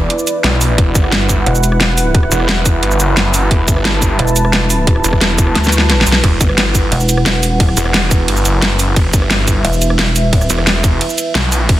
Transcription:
Already playing: E4 B4 D5
0.10 closed hi-hat
0.19 cabasa
0.27 closed hi-hat, cabasa
0.44 B1, snare, closed hi-hat
0.61 open hi-hat, cabasa
0.78 E1 F#5, kick, closed hi-hat
0.95 G1, kick, closed hi-hat, cabasa
1.04 cross-stick
1.12 snare, closed hi-hat
1.29 kick, closed hi-hat, cabasa
1.46 E1, closed hi-hat
1.55 cabasa
1.63 closed hi-hat, cabasa
1.72 cross-stick
1.80 snare, closed hi-hat
1.98 open hi-hat, cabasa
2.15 kick, closed hi-hat
2.23 cross-stick
2.32 E1, closed hi-hat, cabasa
2.40 cross-stick
2.49 snare, closed hi-hat
2.66 kick, closed hi-hat, cabasa
2.83 G1, closed hi-hat
2.91 cabasa
3.00 F#1, closed hi-hat, cabasa
3.17 snare, closed hi-hat
3.34 open hi-hat, cabasa
3.51 E1 A5, kick, closed hi-hat
3.68 G1, kick, closed hi-hat, cabasa
3.77 cross-stick
3.85 snare, closed hi-hat
4.02 kick, closed hi-hat, cabasa
4.19 E1, closed hi-hat
4.28 cabasa
4.36 closed hi-hat, cabasa
4.45 cross-stick
4.53 snare, closed hi-hat
4.70 open hi-hat, cabasa
4.87 kick, closed hi-hat
4.96 cross-stick
5.04 E1, closed hi-hat, cabasa
5.13 kick, cross-stick
5.21 snare, closed hi-hat
5.38 kick, closed hi-hat, cabasa
5.47 cross-stick
5.55 D2, snare, closed hi-hat
5.64 snare, cabasa
5.72 closed hi-hat, cabasa
5.78 snare
5.90 snare, closed hi-hat
6.01 snare
6.07 B1, open hi-hat, cabasa
6.12 snare
6.24 E1 F#5, kick, closed hi-hat, ride
6.41 G1, kick, closed hi-hat, ride, cabasa
6.49 cross-stick
6.58 snare, closed hi-hat, ride
6.75 kick, closed hi-hat, ride, cabasa
6.92 E1, closed hi-hat, ride
7.00 cabasa
7.09 closed hi-hat, ride, cabasa
7.17 cross-stick
7.26 snare, closed hi-hat, ride
7.43 open hi-hat, ride, cabasa
7.51 D#1
7.60 kick, closed hi-hat, ride
7.69 cross-stick
7.77 E1, closed hi-hat, ride, cabasa
7.86 cross-stick
7.94 snare, closed hi-hat, ride
8.11 kick, closed hi-hat, ride, cabasa
8.28 G1, closed hi-hat, ride
8.37 cabasa
8.45 F#1, closed hi-hat, ride, cabasa
8.62 snare, closed hi-hat, ride
8.79 open hi-hat, ride, cabasa
8.96 E1 E5, kick, closed hi-hat, ride
9.13 G1, kick, closed hi-hat, ride, cabasa
9.22 cross-stick
9.30 snare, closed hi-hat, ride
9.48 kick, closed hi-hat, ride, cabasa
9.65 E1, closed hi-hat, ride
9.73 cabasa
9.82 closed hi-hat, ride, cabasa
9.90 cross-stick
9.99 snare, closed hi-hat, ride
10.16 open hi-hat, ride, cabasa
10.24 D#1
10.33 kick, closed hi-hat, ride
10.41 cross-stick, cabasa
10.50 E1, closed hi-hat, ride, cabasa
10.58 cross-stick
10.67 snare, closed hi-hat, ride
10.84 kick, closed hi-hat, ride, cabasa
11.01 closed hi-hat, ride
11.10 cabasa
11.18 closed hi-hat, ride, cabasa
11.35 B1, snare, closed hi-hat, ride
11.52 open hi-hat, ride, cabasa
11.69 E1 F#5, kick, closed hi-hat, ride

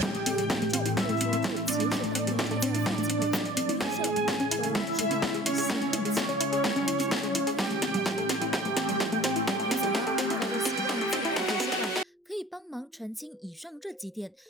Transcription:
0.03 A2 E3 G3 A3 C4 G4 G5, kick, snare, closed hi-hat
0.15 A3, closed hi-hat
0.26 C4, closed hi-hat
0.38 G3, closed hi-hat
0.50 G3, kick, snare, closed hi-hat
0.62 A3, closed hi-hat
0.73 C4, closed hi-hat
0.86 E4, closed hi-hat
0.97 G3 E4 E5, kick, snare, closed hi-hat
1.09 A3, closed hi-hat
1.21 C4, closed hi-hat
1.33 A3, closed hi-hat
1.44 G3, kick, snare, closed hi-hat
1.56 E4, closed hi-hat
1.68 C4 D4 D5, closed hi-hat
1.80 E4, closed hi-hat
1.92 G3, kick, snare, closed hi-hat
2.04 A3, closed hi-hat
2.15 C4, closed hi-hat
2.27 G3, closed hi-hat
2.39 G3 D4 D5, kick, snare, closed hi-hat
2.51 A3, closed hi-hat
2.62 C4, closed hi-hat
2.75 E4, closed hi-hat
2.86 G3, kick, snare, closed hi-hat
2.98 A3, closed hi-hat
3.10 C4, closed hi-hat
3.22 A3, closed hi-hat
3.33 G3, kick, snare, closed hi-hat
3.45 E4, closed hi-hat
3.57 C4, closed hi-hat
3.69 E4, closed hi-hat
3.81 C#3 G#3 C#4 E4 G#4 G#5, kick, snare, closed hi-hat
3.93 C#4, closed hi-hat
4.04 E4, closed hi-hat
4.16 G#3, closed hi-hat
4.28 G#3, kick, snare, closed hi-hat
4.40 C#4, closed hi-hat
4.51 E4, closed hi-hat
4.63 G#4, closed hi-hat
4.75 G#3 E4 E5, kick, snare, closed hi-hat
4.87 C#4, closed hi-hat
4.99 E4, closed hi-hat
5.11 C#4, closed hi-hat
5.22 G#3, kick, snare, closed hi-hat
5.34 G#4, closed hi-hat
5.46 C#4 E4 C#5, closed hi-hat
5.58 G#4, closed hi-hat
5.69 G#3, kick, snare, closed hi-hat
5.82 C#4, closed hi-hat
5.93 E4, closed hi-hat
6.05 G#3, closed hi-hat
6.17 G#3 C#4 C#5, kick, snare, closed hi-hat
6.29 C#4, closed hi-hat
6.40 E4, closed hi-hat
6.52 G#4, closed hi-hat
6.64 G#3, kick, snare, closed hi-hat
6.76 C#4, closed hi-hat
6.88 E4, closed hi-hat
7.00 C#4, closed hi-hat
7.11 G#3, kick, snare, closed hi-hat
7.23 G#4, closed hi-hat
7.35 E4, closed hi-hat
7.47 G#4, closed hi-hat
7.58 A2 E3 G3 A3 C4 G4 G5, kick, snare, closed hi-hat, riser
7.71 A3, closed hi-hat
7.82 C4, snare, closed hi-hat
7.94 G3, closed hi-hat, mid tom
8.06 G3, kick, snare, closed hi-hat
8.18 A3, closed hi-hat
8.29 C4, snare, closed hi-hat
8.41 E4, closed hi-hat
8.53 G3 G4 G5, kick, snare, closed hi-hat, mid tom
8.65 A3, closed hi-hat
8.77 C4, snare, closed hi-hat
8.89 G3, closed hi-hat
9.00 G3, kick, snare, closed hi-hat
9.12 A3, closed hi-hat, mid tom
9.24 C4, snare, closed hi-hat
9.36 E4, closed hi-hat
9.47 G3 G4 G5, kick, snare, closed hi-hat
9.60 A3, closed hi-hat
9.71 C4, snare, closed hi-hat, mid tom
9.83 G3, closed hi-hat
9.95 G3, kick, snare, closed hi-hat
10.07 A3, closed hi-hat
10.18 C4, snare, closed hi-hat
10.30 E4, closed hi-hat, mid tom
10.42 G3 G4 G5, kick, snare, closed hi-hat
10.54 A3, closed hi-hat
10.65 C4, snare, closed hi-hat
10.78 G3, closed hi-hat
10.89 G3, kick, snare, closed hi-hat, mid tom
11.01 A3, closed hi-hat
11.13 C4, snare, closed hi-hat
11.25 E4, closed hi-hat
11.36 C#3 F#3 G#3 D#4 E4 F#4 F#5, kick, snare, closed hi-hat
11.48 G#3, snare, closed hi-hat, mid tom
11.60 B3, snare, closed hi-hat
11.72 F#3, snare, closed hi-hat
11.84 F#3 F#4 F#5, kick, snare, closed hi-hat
11.96 G#3, snare, closed hi-hat

